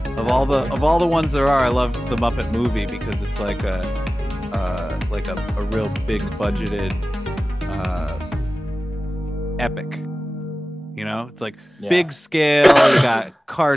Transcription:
Already playing: analog synth pad G#3 C#4 C#5
0.05 analog synth bass C#2, analog polysynth G#3 G#4, synth arpeggio sound C#5, synth pluck G#5, closed hi-hat, tambourine
0.17 synth arpeggio sound G#3, tambourine
0.28 synth arpeggio sound G#4, finger snap, kick, tambourine
0.41 analog synth bass G#1, synth arpeggio sound G#3
0.52 synth arpeggio sound E4, closed hi-hat, tambourine
0.65 synth arpeggio sound G#3, tambourine
0.76 analog synth bass G#1, analog polysynth D#3 D#4, synth arpeggio sound G#3, analog synth pad B3 A#4, synth pluck D#5, kick, tambourine
0.88 synth arpeggio sound B3
1.00 synth arpeggio sound B3, closed hi-hat, tambourine
1.12 analog synth bass G#1, synth arpeggio sound D#4, tambourine
1.23 synth arpeggio sound G#3, finger snap, kick, tambourine
1.36 synth arpeggio sound G#4
1.47 synth arpeggio sound G#3, closed hi-hat, tambourine
1.59 analog synth bass G#1, analog polysynth D#3 D#4, synth arpeggio sound A#4, synth pluck D#5, tambourine
1.71 synth arpeggio sound G#3, kick, tambourine
1.83 synth arpeggio sound B3
1.94 analog synth bass G#1, analog polysynth C#3 C#4, synth arpeggio sound G#3, synth pluck C#5, closed hi-hat, tambourine
2.06 synth arpeggio sound D#4, tambourine
2.18 synth arpeggio sound G#3, finger snap, kick
2.30 analog synth bass D#2, synth arpeggio sound G#4
2.41 synth arpeggio sound G#3, closed hi-hat, tambourine
2.53 synth arpeggio sound G#3, tambourine
2.65 analog synth bass G#1, analog polysynth D#3 D#4, synth arpeggio sound G#3, synth pluck D#5, kick, tambourine
2.77 synth arpeggio sound B3
2.88 synth arpeggio sound B3, closed hi-hat, tambourine
3.01 analog synth bass G#1, synth arpeggio sound D#4, tambourine
3.12 synth arpeggio sound G#3, finger snap, kick, tambourine
3.24 synth arpeggio sound G#4
3.36 synth arpeggio sound G#3, closed hi-hat, tambourine
3.48 analog synth bass G#1, analog polysynth D#3 D#4, synth arpeggio sound A#4, synth pluck D#5, tambourine
3.59 synth arpeggio sound G#3, finger snap, kick, tambourine
3.72 synth arpeggio sound B3
3.83 analog synth bass G#1, analog polysynth C#3 C#4, synth arpeggio sound G#3, synth pluck C#5, closed hi-hat, tambourine
3.95 synth arpeggio sound D#4, tambourine
4.07 synth arpeggio sound G#3, finger snap, kick, tambourine
4.19 analog synth bass D#2, synth arpeggio sound G#4
4.30 synth arpeggio sound G#3, closed hi-hat, tambourine
4.43 synth arpeggio sound G#3, tambourine
4.54 analog synth bass G#1, analog polysynth D#3 D#4, synth arpeggio sound G#3, synth pluck D#5, kick, tambourine
4.66 synth arpeggio sound B3
4.77 synth arpeggio sound B3, closed hi-hat, tambourine
4.90 analog synth bass G#1, synth arpeggio sound D#4, tambourine
5.01 synth arpeggio sound G#3, finger snap, kick, tambourine
5.13 synth arpeggio sound G#4
5.25 synth arpeggio sound G#3, closed hi-hat, tambourine
5.37 analog synth bass G#1, analog polysynth D#3 D#4, synth arpeggio sound A#4, synth pluck D#5, tambourine
5.48 synth arpeggio sound G#3, kick, tambourine
5.61 synth arpeggio sound B3
5.72 analog synth bass G#1, analog polysynth C#3 C#4, synth arpeggio sound G#3, synth pluck C#5, closed hi-hat, tambourine
5.84 synth arpeggio sound D#4, tambourine
5.96 synth arpeggio sound G#3, finger snap, kick, tambourine
6.08 analog synth bass D#2, synth arpeggio sound G#4
6.19 synth arpeggio sound G#3, closed hi-hat, tambourine
6.32 synth arpeggio sound G#3, tambourine
6.43 analog synth bass G#1, analog polysynth B2 B3, synth arpeggio sound G#3, synth pluck B4, kick, tambourine
6.55 synth arpeggio sound B3
6.66 synth arpeggio sound B3, closed hi-hat, tambourine
6.79 analog synth bass G#1, synth arpeggio sound D#4, tambourine
6.90 synth arpeggio sound G#3, finger snap, kick
7.02 synth arpeggio sound G#4
7.14 synth arpeggio sound G#3, closed hi-hat, tambourine
7.26 analog synth bass G#1, analog polysynth G2 G3, synth pluck G4, synth arpeggio sound A#4, tambourine
7.37 synth arpeggio sound G#3, finger snap, kick, tambourine
7.50 synth arpeggio sound B3
7.61 analog synth bass G#1, analog polysynth D#2 D#3, synth arpeggio sound D#4, synth pluck D#4, closed hi-hat, tambourine
7.73 synth arpeggio sound D#4, tambourine
7.85 synth arpeggio sound G#3, finger snap, kick
7.97 analog synth bass D#2, synth arpeggio sound A#3
8.08 synth arpeggio sound A#4, closed hi-hat, tambourine
8.20 synth arpeggio sound D#4, tambourine
8.32 analog synth bass G#1, analog polysynth D#3, synth arpeggio sound G#3, analog synth pad G#3 B3 A#4, synth pluck D#4, kick, floor tom, open hi-hat

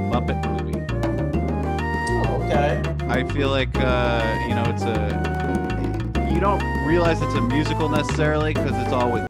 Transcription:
Already playing: tenor saxophone F3, grand piano G3 A#3 D4 G4, flute F5
0.13 fingered electric bass D#2, high bongo, low bongo, high conga, high timbale, low timbale
0.28 tenor saxophone G3, flute G5, high bongo, high conga, high timbale
0.43 grand piano G3 A#3 D4 F4, high bongo, high conga, high timbale, claves
0.58 high conga, high timbale
0.73 tenor saxophone D#3, flute D#5, high bongo, high conga, low timbale
0.88 fingered electric bass A#1, tenor saxophone D3, grand piano G3 A#3 D4 F4, flute D5, high bongo, high conga, high timbale, claves
1.03 high bongo, high conga, high timbale
1.11 grand piano G#3 C4 D4 G4
1.18 fingered electric bass D2, high bongo, high conga, high timbale
1.33 fingered electric bass D#2, tenor saxophone F3, flute F5, low bongo, high conga, low timbale, claves
1.41 grand piano G#3 C4 D4 G4
1.48 tenor saxophone G#3, flute G#5, low bongo, low timbale
1.56 grand piano G#3 C4 D4 G4
1.63 tenor saxophone G3, grand piano A#3 D4 F4 G4, flute G5, high bongo, high conga
1.79 tenor saxophone A#3, flute A#5, high conga, high timbale, claves
1.94 high bongo, high conga
2.02 grand piano A#3 D4 F4 G4
2.09 fingered electric bass A#1, high bongo, high conga
2.24 tenor saxophone G3, flute G5, high bongo, high conga, low conga, high timbale, claves
2.39 tenor saxophone F3, grand piano A#3 D4 F4 G4, flute F5, high bongo, high conga
2.54 fingered electric bass D2, high bongo, low bongo, high conga, high timbale, low timbale
2.69 tenor saxophone D#3, grand piano A#3 D4 F4 G4, flute D#5, high bongo, high timbale
2.84 tenor saxophone E3, flute E5, high bongo, high conga, high timbale, claves
2.99 tenor saxophone F3, flute F5, high bongo, high conga, high timbale
3.06 grand piano C4 E4 F4 G4
3.14 high bongo, high conga
3.29 fingered electric bass G1, high bongo, high timbale, claves
3.36 grand piano C4 E4 F4 G4
3.44 high bongo, high conga
3.59 fingered electric bass B1, high conga, high timbale
3.74 fingered electric bass C2, tenor saxophone G#3, grand piano B3 D4 F4 G#4, flute G#5, high bongo, low bongo, high conga, high timbale, low timbale, claves
3.89 tenor saxophone G3, flute G5, high bongo, high conga
4.04 grand piano D4 D#4 F4 A#4, high bongo, high conga
4.19 tenor saxophone A#3, flute A#5, high conga, high timbale, claves
4.35 high bongo, high conga
4.41 grand piano D4 D#4 F4 A#4
4.50 fingered electric bass G2, tenor saxophone G#3, flute G#5, high bongo, high conga
4.65 high bongo, high conga, low conga, high timbale, claves
4.79 tenor saxophone G3, grand piano D4 D#4 F4 A#4, flute G5, high bongo, high conga
4.94 fingered electric bass D#2, high bongo, low bongo, high conga, high timbale
5.09 tenor saxophone F#3, grand piano D4 D#4 F4 A#4, flute F#5, high bongo, high conga, high timbale
5.24 high bongo, high conga, high timbale, claves
5.35 high bongo
5.40 high conga, high timbale
5.44 grand piano C#4 F4, high bongo
5.48 grand piano F#4 A#4
5.55 high conga
5.64 low bongo
5.69 fingered electric bass G#1, high timbale, claves
5.77 grand piano C#4 F4 F#4 A#4
5.84 low bongo, high conga
5.94 low bongo
5.99 fingered electric bass A#1, high conga, high timbale
6.05 low bongo
6.14 fingered electric bass C#2, tenor saxophone F3, grand piano C4 D#4 F#4 A#4, flute F5, low bongo, high conga, high timbale, low timbale, claves
6.25 low bongo
6.30 tenor saxophone G#3, flute G#5, high conga
6.35 low bongo
6.45 tenor saxophone G3, grand piano C4 D#4 F4 G#4, flute G5, high bongo, high conga
6.60 tenor saxophone A#3, flute A#5, high conga, high timbale, claves
6.75 high bongo, high conga
6.82 grand piano C4 D#4 F4 A#4
6.90 fingered electric bass G#1, high bongo, high conga
7.05 tenor saxophone G#3, flute G#5, high bongo, high conga, low conga, high timbale, claves
7.20 grand piano C4 D#4 F4 G4, tenor saxophone C4, flute C6, high bongo, high conga, low conga
7.35 fingered electric bass A1, high bongo, low bongo, high conga, high timbale
7.50 tenor saxophone A#3, grand piano C4 D#4 F4 G#4, flute A#5, high bongo, high timbale
7.65 tenor saxophone A3, flute A5, high bongo, high conga, high timbale, claves
7.80 tenor saxophone B3, flute B5, high bongo, high conga, high timbale
7.87 grand piano C4 D4 G4 B4
7.96 high bongo, high conga
8.10 fingered electric bass D2, high bongo, high timbale, claves
8.17 grand piano C4 D4 G4 B4
8.25 high bongo, high conga
8.40 fingered electric bass A1, high conga, high timbale
8.55 fingered electric bass G1, tenor saxophone E3, grand piano C4 E4 F#4 A4, flute E5, high bongo, low bongo, high conga, high timbale, low timbale, claves
8.70 tenor saxophone G3, flute G5, high bongo, high conga
8.85 grand piano B3 D4 F#4 A4, high bongo, high conga
8.94 tenor saxophone F3, flute F5
9.00 tenor saxophone F#3, flute F#5, high conga, high timbale, claves
9.15 high bongo, high conga
9.22 grand piano B3 D4 F#4 A4

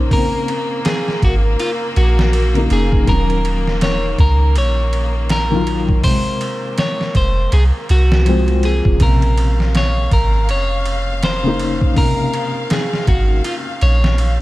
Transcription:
Already playing: felt piano C#3 A#3 D#4, string section A#3, clean electric guitar C5
0.08 felt piano C#3, kick, open hi-hat
0.12 felt piano A#3, clean electric guitar A#4
0.16 felt piano C4
0.48 ride
0.85 clean electric guitar G#4, snare, ride
1.08 snare
1.22 808-style bass G#1, clean electric guitar F#4, kick, ride
1.60 clean electric guitar F4, ride
1.96 808-style bass A#1, clean electric guitar F#4, ride
2.19 snare
2.33 ride
2.54 felt piano C#3 A#3, ride
2.58 felt piano D#4
2.70 808-style bass F1, clean electric guitar G#4, ride
2.92 kick
3.04 808-style bass D#1, felt piano D#3, kick, ride
3.08 felt piano F#3, clean electric guitar A#4
3.12 felt piano C#4
3.30 ride
3.45 ride
3.68 snare
3.81 clean electric guitar C#5, snare, ride
4.18 808-style bass C#2, clean electric guitar A#4, kick, ride
4.56 808-style bass A#1, clean electric guitar C#5, ride
4.93 ride
5.29 clean electric guitar A#4, snare, ride
5.51 felt piano D#3 F#3
5.55 felt piano F4
5.67 ride
5.89 kick
6.01 felt piano C3, clean electric guitar C5, kick, open hi-hat
6.05 felt piano G#3
6.41 ride
6.78 clean electric guitar C#5, snare, ride
7.01 snare
7.15 808-style bass F1, clean electric guitar C5, kick, ride
7.52 808-style bass C2, clean electric guitar G#4, ride
7.89 808-style bass C2, clean electric guitar F#4, ride
8.12 snare
8.25 felt piano F3 G#3, ride
8.29 felt piano C4
8.47 felt piano F3 G#3 C4, ride
8.63 clean electric guitar G#4, ride
8.85 808-style bass F1, kick
8.97 808-style bass A#1, felt piano C#3, string section F5, kick, ride
9.02 felt piano C3 A#3, clean electric guitar A#4
9.22 ride
9.38 ride
9.60 snare
9.75 clean electric guitar C#5, snare, ride
10.11 808-style bass G#1, clean electric guitar A#4, kick, ride
10.49 808-style bass F1, clean electric guitar C#5, ride
10.86 ride
11.23 clean electric guitar C5, snare, ride
11.43 felt piano C#3 A#3
11.48 felt piano D#4
11.60 ride
11.81 kick
11.93 felt piano C#3, kick, open hi-hat
11.97 felt piano A#3, clean electric guitar A#4
12.02 felt piano C3
12.34 ride
12.70 clean electric guitar G#4, snare, ride
12.94 snare
13.07 808-style bass G#1, clean electric guitar F#4, kick, ride
13.44 clean electric guitar F4, ride
13.81 808-style bass A#1, clean electric guitar C#5, ride
14.04 snare
14.18 ride

